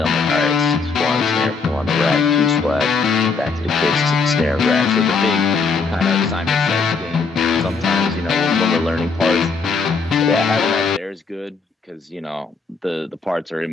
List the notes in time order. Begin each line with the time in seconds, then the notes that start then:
0.05 E2 E3
0.28 D3 D4
0.73 E2
0.95 B2 B3
1.21 A2 A3
1.43 muted distorted electric guitar stroke
1.64 E2
1.88 E2 E3
2.10 D3 D4
2.58 E2
2.80 B2 B3
3.03 A2 A3
3.25 muted distorted electric guitar stroke
3.47 E2
3.69 E2 E3
3.92 D3 D4
4.38 E2
4.59 B2 B3
4.85 A2 A3
5.07 G2 G3
5.55 E2 E3
5.78 E2
6.01 G2 G3
6.23 E2
6.47 D3 D4
6.68 A2 A3
6.91 E2
7.14 E2
7.36 E2 E3
7.60 E2
7.83 G2 G3
8.05 E2
8.29 D3 D4
8.52 A2 A3
8.77 E2
8.98 E2
9.20 E2 E3
9.42 E2
9.64 G2 G3
9.86 E2
10.11 D3 D4
10.34 A2 A3
10.57 G2 G3